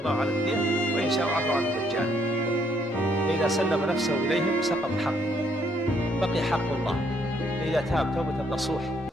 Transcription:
0.04 grand piano G#2, viola C4, cello F4, violin C5
0.51 violin F5
0.55 grand piano G#3
1.01 grand piano C4, cello G4, violin D#5
1.27 cello G#4
1.51 cello F4, grand piano F4
1.74 cello G4
1.96 grand piano A#2, viola C#4, cello F4, violin C#5
2.44 grand piano F4 C#5, violin C5
2.92 grand piano G2, viola D#4, cello G4, violin A#4
3.43 grand piano G3
3.89 grand piano A#3, cello F4, violin D#5
4.38 grand piano D#4, violin C#5
4.87 grand piano G#2, viola C4, cello D#4, violin C5
5.38 grand piano D#4 D#5
5.62 cello F4
5.86 grand piano A#1, viola C#4, cello D#4, violin A#4
6.13 cello C#4
6.37 cello C4, grand piano F4 C#5
6.88 grand piano C2, viola G#3, violin G#4
7.39 cello D#4, grand piano F4 C5
7.90 grand piano C2, viola G3, cello E4, violin G4
8.49 grand piano G4 C5

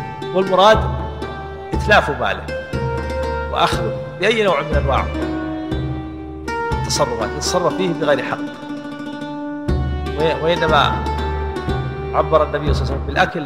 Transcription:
Already playing: upright bass D3, qanun G4 A4, violin G4
0.00 darbuka ka
0.22 qanun G4, violin G4
0.37 darbuka ka
0.42 qanun A#4
0.47 qanun A4, violin A4
0.74 upright bass D2, frame drum, darbuka dum
0.99 violin A4, darbuka tek, frame drum
1.22 qanun G4, violin G4, darbuka tek, frame drum
1.48 darbuka ka
1.73 upright bass D2, qanun A4, violin A4, frame drum, darbuka dum
1.99 darbuka ka
2.48 qanun C5, violin C5
2.73 upright bass D2, qanun A#4, violin A#4, darbuka dum, frame drum
2.97 qanun C5, violin C5, darbuka tek, frame drum
3.03 qanun A#4
3.10 qanun C5, violin C5
3.22 qanun A#4, violin A#4, darbuka tek, frame drum
3.72 upright bass D3, violin C5, qanun C5, darbuka dum, frame drum
3.97 violin C5, darbuka ka
4.47 violin D5, qanun D5
4.71 upright bass D2, violin C5, qanun C5, darbuka dum, frame drum
4.96 violin D5, qanun D5, darbuka tek, frame drum
5.14 qanun D#4
5.21 violin F#4, qanun F#4, darbuka tek, frame drum
5.46 violin F#4, darbuka ka
5.71 upright bass D2, qanun G4, violin G4, darbuka dum, frame drum
5.97 darbuka ka
6.45 violin A#4, qanun A#4
6.71 upright bass D2, violin A4, qanun A4, darbuka dum, frame drum
6.95 violin A#4, qanun A#4, darbuka tek, frame drum
7.20 violin F#4, qanun F#4, darbuka tek, frame drum
7.46 violin G4, qanun G4, darbuka ka
7.70 qanun D4
7.78 qanun D4
7.87 qanun D4
7.95 qanun D4
8.02 qanun D4
8.10 qanun D4
8.18 qanun D4
8.25 qanun D4
8.31 qanun D4
8.38 qanun D4
8.47 qanun D4
8.54 qanun D4
8.62 qanun D4
8.69 qanun D4
8.77 qanun D4
8.84 qanun D4
8.92 qanun D4
8.99 qanun D4
9.06 qanun D4
9.13 qanun D4
9.21 qanun D4
9.68 upright bass D2, cello section D2, qanun F#4, violin F#4, darbuka dum, frame drum
9.93 darbuka ka
10.06 qanun G4
10.18 violin A4, qanun A4
10.31 darbuka ka
10.56 qanun A#4
10.68 upright bass D2, qanun A4, violin A4, darbuka dum, frame drum
10.93 darbuka tek, frame drum
11.06 violin A4, qanun A4
11.18 qanun G4, violin G4, darbuka tek, frame drum
11.56 violin F#4, qanun F#4
11.68 upright bass D2, violin G4, qanun G4, frame drum, darbuka dum
11.92 darbuka ka
12.30 darbuka ka
12.67 upright bass D2, darbuka dum, frame drum
12.91 darbuka tek, frame drum
13.16 darbuka tek, frame drum

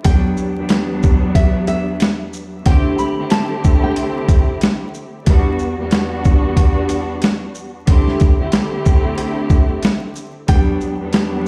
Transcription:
0.04 string section E2 F#3 G3 B3 D4, nylon-string guitar G5, kick, closed hi-hat
0.37 shaker
0.57 string section E2 F#3 G3 B3 D4
0.69 snare, closed hi-hat
1.03 kick, shaker
1.35 nylon-string guitar E5, kick, closed hi-hat
1.67 nylon-string guitar E5, closed hi-hat, shaker
2.00 snare, closed hi-hat
2.33 shaker
2.65 string section D3 A3 C4 E4 G4, nylon-string guitar G5, kick, closed hi-hat
2.98 nylon-string guitar B5, shaker
3.17 string section D3 A3 C4 E4 G4
3.30 nylon-string guitar A5, snare, closed hi-hat
3.64 kick, shaker
3.83 nylon-string guitar G5
3.96 closed hi-hat
4.29 kick, closed hi-hat, shaker
4.61 snare, closed hi-hat
4.94 shaker
5.25 string section E2 G3 B3 D4 F#4, kick, closed hi-hat
5.59 shaker
5.78 string section E2 G3 B3 D4 F#4
5.91 snare, closed hi-hat
6.24 kick, shaker
6.57 kick, closed hi-hat
6.89 closed hi-hat, shaker
7.22 snare, closed hi-hat
7.55 shaker
7.86 string section D3 A3 C4 E4 G4, kick, closed hi-hat
8.08 snare
8.20 kick, closed hi-hat, shaker
8.38 string section D3 A3 C4 E4 G4
8.52 snare, closed hi-hat
8.85 kick, shaker
9.18 closed hi-hat
9.50 kick, shaker
9.83 snare, closed hi-hat
10.16 shaker
10.47 string section E2 F#3 G3 B3 D4, nylon-string guitar G5, kick, closed hi-hat
10.81 shaker
11.00 string section E2 F#3 G3 B3 D4
11.13 snare, closed hi-hat

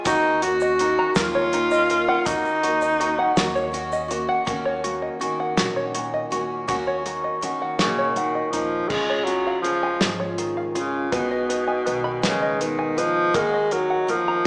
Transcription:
0.04 upright bass D#2, twelve-string acoustic guitar D#3 A#3 C#4 F#4, tenor saxophone D#4, five-string banjo F#4, kick, closed hi-hat, shaker
0.42 twelve-string acoustic guitar A#3 C#4 F#4, tenor saxophone F#4, five-string banjo F#4, closed hi-hat, shaker
0.60 five-string banjo D#5, shaker
0.79 twelve-string acoustic guitar D#3 A#3 C#4 F#4, five-string banjo D#4, closed hi-hat
0.99 five-string banjo A#5
1.15 upright bass D#2, twelve-string acoustic guitar D#3 A#3 C#4, tenor saxophone F4, five-string banjo A#4, kick, snare, closed hi-hat, shaker
1.35 five-string banjo C#5
1.52 twelve-string acoustic guitar D#3 A#3 C#4, five-string banjo D#4, closed hi-hat
1.71 five-string banjo D#5, shaker
1.90 twelve-string acoustic guitar A#3 C#4, five-string banjo A#4, closed hi-hat
2.08 five-string banjo F#5
2.25 upright bass D#2, twelve-string acoustic guitar D#3 A#3 C#4 F#4, tenor saxophone D#4, five-string banjo F#4, kick, closed hi-hat, shaker
2.45 shaker
2.63 twelve-string acoustic guitar A#3 C#4 F#4, five-string banjo F#4, closed hi-hat
2.81 five-string banjo D#5, shaker
2.99 twelve-string acoustic guitar D#3 A#3 C#4 F#4, five-string banjo F#4, closed hi-hat
3.19 five-string banjo F#5
3.36 upright bass D#2, twelve-string acoustic guitar D#3 A#3 C#4 F#4, five-string banjo F#4, kick, snare, closed hi-hat, shaker
3.55 five-string banjo C#5, shaker
3.72 twelve-string acoustic guitar D#3 A#3 C#4 F#4, five-string banjo F#4, closed hi-hat
3.92 five-string banjo D#5, shaker
4.08 twelve-string acoustic guitar A#3 C#4 F#4, five-string banjo F#4, closed hi-hat
4.29 five-string banjo F#5
4.45 upright bass D#2, steel-string acoustic guitar D#2, twelve-string acoustic guitar D#3 A#3 C#4 F#4, five-string banjo F#4, kick, closed hi-hat
4.65 five-string banjo C#5
4.84 steel-string acoustic guitar A#3, five-string banjo F#4, closed hi-hat
5.02 five-string banjo D#5
5.19 twelve-string acoustic guitar D#3 A#3 C#4 F#4, upright bass D#3, five-string banjo F#4, closed hi-hat
5.40 five-string banjo F#5
5.57 upright bass A#1, twelve-string acoustic guitar D#3 A#3 C#4 F#4, five-string banjo F#4, snare, closed hi-hat
5.76 five-string banjo C#5
5.94 steel-string acoustic guitar A#2, five-string banjo F#4, closed hi-hat
6.14 five-string banjo D#5
6.30 upright bass D#2, twelve-string acoustic guitar A#3 C#4 F#4, five-string banjo F#4, closed hi-hat
6.67 steel-string acoustic guitar D#2, upright bass D#2, twelve-string acoustic guitar D#3 A#3 C#4 F#4, five-string banjo F#4, kick, closed hi-hat
6.87 five-string banjo C#5
7.06 steel-string acoustic guitar A#3, five-string banjo F#4, closed hi-hat
7.24 five-string banjo D#5
7.41 twelve-string acoustic guitar D#3 A#3 C#4 F#4, upright bass D#3, five-string banjo F#4, closed hi-hat
7.62 five-string banjo F#5
7.79 upright bass A#1, tenor saxophone C#3, twelve-string acoustic guitar D#3 A#3 C#4 F#4, five-string banjo F#4, snare, closed hi-hat
7.98 five-string banjo C#5
8.15 steel-string acoustic guitar A#2, tenor saxophone D#3, five-string banjo F#5, closed hi-hat
8.35 five-string banjo D#5
8.51 upright bass D#2, tenor saxophone F3, twelve-string acoustic guitar C#4, five-string banjo D#4, closed hi-hat
8.55 twelve-string acoustic guitar A#3
8.88 upright bass C#2, twelve-string acoustic guitar C#3 G#3 C#4 F4, tenor saxophone G#3, five-string banjo G#4, kick, crash
9.10 five-string banjo C#5
9.25 tenor saxophone F#3, steel-string acoustic guitar C#4, five-string banjo G#4, closed hi-hat
9.47 five-string banjo F5
9.62 upright bass C#2, tenor saxophone F3, twelve-string acoustic guitar F3 G#3 C#4, five-string banjo G#4, closed hi-hat
9.66 twelve-string acoustic guitar F4
9.83 five-string banjo G#5
10.01 upright bass G#1, twelve-string acoustic guitar C#3 F3 G#3 C#4 F4, five-string banjo G#4, snare, closed hi-hat
10.20 five-string banjo C#5
10.38 steel-string acoustic guitar D#3, five-string banjo G#4, closed hi-hat
10.57 five-string banjo F5
10.75 steel-string acoustic guitar C#3, tenor saxophone C#3, twelve-string acoustic guitar G#3 C#4 F4, five-string banjo G#4, closed hi-hat
11.12 upright bass B1, twelve-string acoustic guitar B2 D#3 G#3 D#4 G#4, tenor saxophone B2, five-string banjo B4, kick, closed hi-hat
11.31 five-string banjo D#5
11.49 steel-string acoustic guitar D#4, five-string banjo B4, closed hi-hat
11.68 five-string banjo G#5
11.86 upright bass B1, twelve-string acoustic guitar D#3 G#3 D#4 G#4, five-string banjo B4, closed hi-hat
12.04 five-string banjo B5
12.22 upright bass D#2, twelve-string acoustic guitar B2 D#3 G#3 D#4 G#4, tenor saxophone C#3, five-string banjo B4, snare, closed hi-hat
12.42 five-string banjo D#5
12.61 steel-string acoustic guitar B2, tenor saxophone D#3, five-string banjo B4, closed hi-hat
12.79 five-string banjo G#5
12.97 tenor saxophone F3, twelve-string acoustic guitar G#3 D#4 G#4, five-string banjo B4, closed hi-hat
13.33 upright bass D#2, steel-string acoustic guitar D#2, twelve-string acoustic guitar D#3 A#3 D#4 F#4, tenor saxophone G#3, five-string banjo A#4, kick, closed hi-hat
13.54 five-string banjo D#5
13.71 tenor saxophone F#3, steel-string acoustic guitar D#4, five-string banjo A#4, closed hi-hat
13.90 five-string banjo F#5
14.07 upright bass D#2, twelve-string acoustic guitar D#3 A#3 D#4, tenor saxophone F3, five-string banjo A#4, closed hi-hat
14.28 five-string banjo A#5

